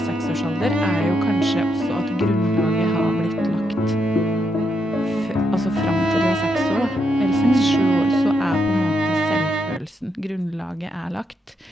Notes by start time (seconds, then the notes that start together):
Already playing: G#2 G#3 B3 E4
0.23 D4
0.61 G#2 D4
0.99 G#3 C#4
1.41 E4
1.80 B3 D4
2.20 A2 A3
2.58 E3
2.99 E4
3.38 G#3 C#4
3.77 A2 A3
4.16 E3
4.54 A3 E4
4.93 C#4
5.35 C#2 G#3
5.75 G#2 E4
6.16 E4
6.55 C#4 D#4
6.75 C4
6.96 C#2 C#4
7.33 G#2
7.73 E4
8.13 C#4
8.51 G#2 D#4
8.89 D#3
9.31 D#4
9.71 C4